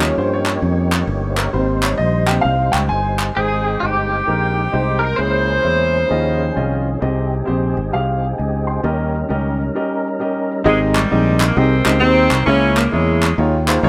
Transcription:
Already playing: fingered electric bass D#2, tonewheel organ A#3 D#4 G4 C#5
0.00 grand piano F3 G3 C#4 C#5, clap
0.18 fingered electric bass G2, grand piano C5
0.33 grand piano C#5
0.46 clap
0.62 fingered electric bass F2
0.92 clap
1.07 fingered electric bass G1
1.30 grand piano C5
1.37 grand piano A#4, clap
1.53 fingered electric bass G#1, grand piano G3 A#3 C4 C5, tonewheel organ G3 D#4 B4
1.59 tonewheel organ C5
1.83 grand piano C#5, clap
1.98 fingered electric bass A#1, grand piano D#5
2.27 grand piano G3 A#3 C4 G5, clap
2.41 fingered electric bass C2, grand piano F5
2.72 fingered electric bass C#2, grand piano G5, clap
2.89 fingered electric bass G1, grand piano G#5
3.19 clap
3.35 fingered electric bass G#1, grand piano G#2 G#3 D#4 G4 C5, tonewheel organ G#3 D#4 C5 G5, saxophone section C4 D#4 G#4, clean electric guitar G#4
3.80 fingered electric bass G1, grand piano G#3 D#4 G4 C5, saxophone section C4 D#4, clean electric guitar G4
3.84 saxophone section G4
4.26 fingered electric bass A#1, grand piano G#3 D#4 G4 A#4
4.72 fingered electric bass C2, grand piano G#3 D#4 G4 C5
4.99 clean electric guitar A#4
5.03 saxophone section A#4
5.16 fingered electric bass C#2, grand piano C#3 A#3 E4 G#4 C#5, tonewheel organ G#3 C#4 E4 G#4, saxophone section E4 G#4 C5, clean electric guitar C5
5.24 tonewheel organ A#4
5.63 fingered electric bass E2, grand piano A#3 E4 G#4 C#5
6.09 fingered electric bass D#2, grand piano D#3 C#4 F4 G#4 D#5, tonewheel organ D#3 F3 C#4 G#4
6.56 fingered electric bass C2, grand piano C#4 F4 G#4 D#5
7.01 fingered electric bass C2, grand piano C3 C4 G4 G#4 D#5, tonewheel organ B3 D#4 G4 G#4
7.08 tonewheel organ C4
7.45 fingered electric bass A#1, grand piano C4 G4 G#4 C5
7.77 fingered electric bass G#1
7.92 fingered electric bass C2, grand piano C4 G4 G#4 F5
8.38 fingered electric bass C#2, grand piano D#5 G#5
8.67 grand piano G5 C6
8.83 fingered electric bass D#2, grand piano D#3 C#4 G4 A#4 D#5, tonewheel organ G3 C#4 D#4 A#4
9.29 fingered electric bass C#2, grand piano C#4 G4 A#4 D#5
9.75 grand piano C#4 G4 A#4 D#5
10.19 grand piano C#4 G4 A#4 D#5
10.64 fingered electric bass G#1, grand piano G#2 C4 D#4 G4 G#4 D#5, saxophone section C3 D#3 G#3
10.95 saxophone section C3 D#3 G3, clap
11.10 fingered electric bass A#1, grand piano C4 D#4 G4 G#4 D#5
11.40 clap
11.47 saxophone section A#3
11.55 fingered electric bass C2, saxophone section D#3 G3 C4, grand piano C4 D#4 G4 G#4 D#5
11.85 fingered electric bass C#2, grand piano C4 D#4 G4 G#4 D#5, clap
12.00 fingered electric bass D#2, saxophone section D#3 G3 C4, grand piano C4 D#4 G4 G#4 C5
12.31 fingered electric bass C2, clap
12.45 fingered electric bass C#2, grand piano C#3 A#3 C#4 E4 G#4 C#5, saxophone section E3 A#3 C#4
12.76 saxophone section A#3, clap
12.91 fingered electric bass E2, saxophone section E3 G#3, grand piano A#3 C#4 E4 G#4 C#5
13.23 clap
13.38 fingered electric bass D#2, grand piano D#3 A#3 D#4 F4 G#4 C#5
13.66 grand piano A#3 D#4 F4 G#4 C5, clap
13.83 fingered electric bass A#1, grand piano A#3 D#4 F4 G#4 C#5

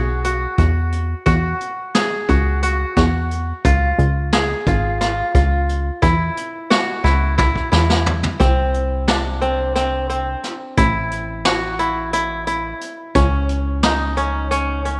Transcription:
Already playing: analog synth bass B1, kora F#4 G#4
0.24 kora F#4, closed hi-hat
0.58 analog synth bass E2, kora F#4, kick, closed hi-hat
0.92 closed hi-hat
1.26 analog synth bass E2, kora F#4, kick, closed hi-hat
1.60 closed hi-hat
1.95 kora G#4, snare, closed hi-hat
2.29 analog synth bass C#2, kora F#4, kick, closed hi-hat
2.63 kora F#4, closed hi-hat
2.96 analog synth bass E2, kora F#4, kick, snare, closed hi-hat
3.31 closed hi-hat
3.65 analog synth bass C#2, kora F4, kick, closed hi-hat
3.98 analog synth bass C#2, closed hi-hat
4.33 kora G#4, snare, closed hi-hat
4.66 analog synth bass G#1, kora F4, kick, closed hi-hat
5.01 kora F4, snare, closed hi-hat
5.35 analog synth bass C#2, kora F4, kick, closed hi-hat
5.69 closed hi-hat
6.02 analog synth bass E2, kora E4, kick, closed hi-hat
6.37 closed hi-hat
6.70 kora F#4, snare, closed hi-hat
7.04 analog synth bass C#2, kora E4, snare, closed hi-hat
7.38 kora E4, kick, high tom
7.55 kick
7.72 analog synth bass E2, kora E4, snare
7.90 snare
8.06 floor tom
8.23 floor tom
8.40 analog synth bass C2, kora C4, kick, closed hi-hat
8.74 closed hi-hat
9.08 kora D4, snare, closed hi-hat
9.42 kora C4, closed hi-hat
9.76 kora C4, snare, closed hi-hat
10.10 kora C4, closed hi-hat
10.44 snare, closed hi-hat
10.77 analog synth bass A1, kora E4, kick, closed hi-hat
11.11 closed hi-hat
11.45 kora F#4, snare, closed hi-hat
11.79 kora E4, closed hi-hat
12.13 kora E4, closed hi-hat
12.47 kora E4, closed hi-hat
12.81 closed hi-hat
13.15 analog synth bass C#2, kora C#4, kick, closed hi-hat
13.49 closed hi-hat
13.83 kora D#4, snare, closed hi-hat
14.17 kora C#4, closed hi-hat
14.51 kora C#4, closed hi-hat
14.85 kora C#4, closed hi-hat

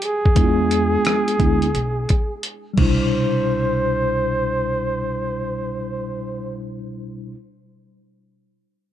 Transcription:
0.02 flugelhorn G#4, closed hi-hat
0.26 upright bass F2, kick
0.35 upright bass E2, tine electric piano G#3 B3 D4 E4, kick, closed hi-hat
0.44 tine electric piano F4
0.71 closed hi-hat
1.05 cross-stick, closed hi-hat
1.28 closed hi-hat
1.39 upright bass D2, tine electric piano G#3 B3 D4 E4, kick, closed hi-hat
1.62 closed hi-hat
1.74 upright bass B1, closed hi-hat
2.09 kick, closed hi-hat
2.43 closed hi-hat
2.74 tine electric piano B2 G3, crash
2.78 upright bass C2, tine electric piano D4 E4, flugelhorn C5, kick

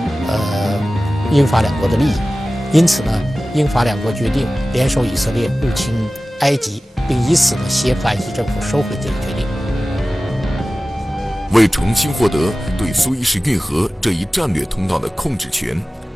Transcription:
0.04 distorted electric guitar D#2 D#3, cello D#2, lead electric guitar F5, snare
0.19 distorted electric guitar F2 F3, cello F2, lead electric guitar A#5, snare
0.35 lead electric guitar C6, high tom
0.50 lead electric guitar G5, high tom
0.64 distorted electric guitar G#2 G#3, cello G#2, lead electric guitar F5, high tom
0.80 lead electric guitar A#5, mid tom
0.95 distorted electric guitar D#2 D#3, cello D#2, lead electric guitar A#5, mid tom
1.10 mid tom
1.25 distorted electric guitar A#2 A#3, cello A#2, mid tom
1.40 distorted electric guitar G#2 G#3, cello G#2, mid tom
1.55 cello D#2, distorted electric guitar D#2 D#3, mid tom
1.70 floor tom
1.85 distorted electric guitar D#2 D#3, cello D#2, floor tom
2.00 cello G#2, distorted electric guitar G#2 G#3, floor tom
2.15 cello C2, distorted electric guitar C2 C3, lead electric guitar G5, kick, crash
2.46 lead electric guitar F5, open hi-hat
2.76 lead electric guitar D#5, open hi-hat
3.05 distorted electric guitar F#2 F#3, cello F#2, kick, open hi-hat
3.21 distorted electric guitar C2, cello C2
3.36 lead electric guitar F5, snare, open hi-hat
3.66 distorted electric guitar G#2 G#3, cello G#2, kick, open hi-hat
3.81 lead electric guitar D#5
3.97 open hi-hat
4.10 distorted electric guitar C2, cello C2
4.26 distorted electric guitar C2 C3, cello C2, lead electric guitar C5, kick, open hi-hat
4.56 lead electric guitar C5, kick, open hi-hat
4.86 distorted electric guitar C#2 C#3, cello C#2, lead electric guitar D#5, kick, open hi-hat
5.17 distorted electric guitar F#2 F#3, cello F#2, lead electric guitar C5, kick, open hi-hat
5.46 distorted electric guitar C2, cello C2, open hi-hat
5.62 cello C2, distorted electric guitar C2 C3, kick
5.77 lead electric guitar C5, snare, open hi-hat
6.08 open hi-hat
6.38 open hi-hat
6.68 open hi-hat
6.97 distorted electric guitar C2 C3, cello C2, lead electric guitar G5, kick, open hi-hat
7.27 lead electric guitar F5, open hi-hat
7.57 lead electric guitar D#5, open hi-hat
7.87 distorted electric guitar F#2 F#3, cello F#2, kick, open hi-hat
8.03 cello C2, distorted electric guitar C2, snare
8.17 lead electric guitar F5, snare, open hi-hat
8.48 distorted electric guitar G#2 G#3, cello G#2, kick, open hi-hat
8.63 lead electric guitar D#5
8.78 open hi-hat
8.93 cello C2, distorted electric guitar C2
9.07 distorted electric guitar C2 C3, cello C2, lead electric guitar C5, kick, open hi-hat
9.38 kick, open hi-hat
9.68 distorted electric guitar C#2 C#3, cello C#2, kick, open hi-hat
9.98 distorted electric guitar F#2 F#3, cello F#2, lead electric guitar D#5, kick, open hi-hat
10.28 distorted electric guitar C2, cello C2, open hi-hat
10.43 distorted electric guitar C2 C3, cello C2, kick, snare
10.58 lead electric guitar G5, snare, open hi-hat
10.89 open hi-hat
11.18 open hi-hat
11.48 open hi-hat
11.78 distorted electric guitar C2 C3, cello C2, lead electric guitar G5, kick, open hi-hat
12.08 lead electric guitar F5, open hi-hat
12.38 lead electric guitar D#5, open hi-hat
12.67 distorted electric guitar F#2 F#3, cello F#2, kick, open hi-hat
12.82 distorted electric guitar C2, cello C2, snare
12.97 lead electric guitar F5, snare, open hi-hat

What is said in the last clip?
呃，英法两国的利益，因此呢，英法两国决定联手以色列入侵埃及，并以此呢胁迫埃及政府收回这一决定。为重新获得对苏伊士运河这一战略通道的控制权，